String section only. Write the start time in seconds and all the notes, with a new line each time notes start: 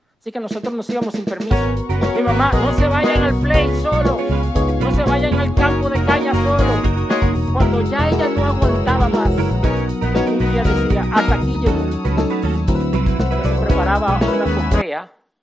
1.50 B3 F#5 A#5 C#6
3.53 F5 G#5
5.57 C#5 F#5 A#5 D#6
7.60 G#4 E6
9.63 B3 D#6
11.67 C#5 A5
12.68 C4 F#5 B5 E6
13.70 C#5 G#5 B5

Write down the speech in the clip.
Así que nosotros nos íbamos sin permiso. Mi mamá, no se vayan al play solos. No se vayan al campo de caña solos. Cuando ya ella no aguantaba más, un día decía, hasta aquí llegó. Entonces preparaba una correa